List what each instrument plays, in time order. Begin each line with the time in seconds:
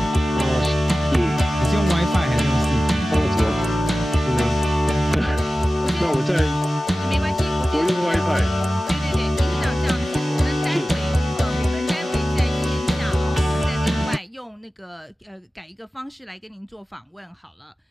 Already playing: twelve-string acoustic guitar D3 A3 D4 F#4, clean electric guitar D3 A3 D4 F#4
0.14 fingered electric bass D2, twelve-string acoustic guitar A3 D4 F#4, kick, ride
0.39 twelve-string acoustic guitar D3 A3 D4 F#4, ride
0.65 twelve-string acoustic guitar A3 D4 F#4, ride
0.88 twelve-string acoustic guitar D3 A3 D4 F#4, snare, ride
1.03 snare
1.13 fingered electric bass D3, twelve-string acoustic guitar A3 D4 F#4, kick, ride
1.38 fingered electric bass D2, twelve-string acoustic guitar D3 A3 D4 F#4, kick, ride
1.62 twelve-string acoustic guitar A3 D4 F#4, ride
1.86 twelve-string acoustic guitar D3 A3 D4 F#4, ride
1.91 snare
2.12 fingered electric bass D2, twelve-string acoustic guitar A3 D4 F#4, kick, ride
2.38 twelve-string acoustic guitar D3 A3 D4 F#4, ride
2.61 twelve-string acoustic guitar A3 D4 F#4, ride
2.88 twelve-string acoustic guitar D3 A3 D4 F#4, snare, ride
3.02 snare
3.12 fingered electric bass F#2, twelve-string acoustic guitar A3 D4 F#4, kick, ride
3.37 fingered electric bass A1, twelve-string acoustic guitar D3 A3 D4 F#4, kick, ride
3.62 twelve-string acoustic guitar A3 D4 F#4, ride
3.86 twelve-string acoustic guitar D3 A3 D4 F#4, snare, ride
4.12 fingered electric bass D2, twelve-string acoustic guitar A3 D4 F#4, kick, ride
4.38 twelve-string acoustic guitar D3 A3 D4 F#4, ride
4.63 twelve-string acoustic guitar A3 D4 F#4, ride
4.87 twelve-string acoustic guitar D3 A3 D4 F#4, high tom, ride
5.11 fingered electric bass D3, clean electric guitar A3, twelve-string acoustic guitar D4 F#4, kick, ride
5.26 floor tom
5.37 fingered electric bass D2, twelve-string acoustic guitar D3 A3 D4 F#4, kick, ride
5.61 twelve-string acoustic guitar A3 D4 F#4, kick, ride
5.86 twelve-string acoustic guitar D3 A3 D4 F#4, snare, ride
6.02 snare
6.10 fingered electric bass D3, twelve-string acoustic guitar A3 D4 F#4, snare, ride
6.36 twelve-string acoustic guitar D3 A3 D4 F#4, kick, ride
6.62 twelve-string acoustic guitar A3 D4 F#4, ride
6.87 fingered electric bass F#2, twelve-string acoustic guitar D3 A3 D4 F#4, snare, ride
7.12 twelve-string acoustic guitar A3 D4 F#4, kick, ride
7.38 fingered electric bass D2, twelve-string acoustic guitar D3 A3 D4 F#4, kick, ride
7.61 twelve-string acoustic guitar A3 D4 F#4, kick, ride
7.85 twelve-string acoustic guitar D3 A3 D4 F#4, snare, ride
8.02 snare
8.11 fingered electric bass F#2, twelve-string acoustic guitar A3 D4 F#4, ride
8.35 twelve-string acoustic guitar D3 A3 D4 F#4, kick, ride
8.61 twelve-string acoustic guitar A3 D4 F#4, ride
8.87 fingered electric bass D2, twelve-string acoustic guitar D3 A3 D4 F#4, snare, ride
9.12 fingered electric bass D2, twelve-string acoustic guitar A3 D4 F#4, kick, ride
9.37 fingered electric bass D2, twelve-string acoustic guitar D3 B3 C#4 F#4, kick, ride
9.52 snare
9.63 twelve-string acoustic guitar B3 C#4 F#4, kick, ride
9.87 twelve-string acoustic guitar D3 B3 C#4 F#4, snare, ride
10.03 snare
10.13 fingered electric bass D3, twelve-string acoustic guitar B3 C#4 F#4, ride
10.38 twelve-string acoustic guitar D3 B3 C#4 F#4, kick, ride
10.63 twelve-string acoustic guitar B3 C#4 F#4, ride
10.89 fingered electric bass D2, twelve-string acoustic guitar D3 B3 C#4 F#4, snare, ride
11.13 twelve-string acoustic guitar B3 C#4 F#4, kick, ride
11.39 fingered electric bass D2, twelve-string acoustic guitar D3 B3 C#4 F#4, kick, ride
11.53 snare
11.63 twelve-string acoustic guitar B3 C#4 F#4, kick, ride
11.87 twelve-string acoustic guitar D3 B3 C#4 F#4, snare, ride
12.12 fingered electric bass D2, twelve-string acoustic guitar B3 C#4 F#4, ride
12.38 twelve-string acoustic guitar D3 B3 C#4 F#4, kick, ride
12.62 twelve-string acoustic guitar B3 C#4 F#4, ride
12.87 fingered electric bass D2, twelve-string acoustic guitar D3 B3 C#4 F#4, snare, ride
13.11 fingered electric bass D2, twelve-string acoustic guitar B3 C#4 F#4, kick, ride
13.37 fingered electric bass D2, twelve-string acoustic guitar D3 A3 D4 F#4, kick, crash
13.51 snare
13.61 clean electric guitar D3, twelve-string acoustic guitar D4 F#4, kick, ride
13.66 twelve-string acoustic guitar A3
13.87 twelve-string acoustic guitar D3 A3 D4 F#4, snare, ride
14.01 snare
14.12 fingered electric bass D3, twelve-string acoustic guitar A3 D4 F#4, snare, ride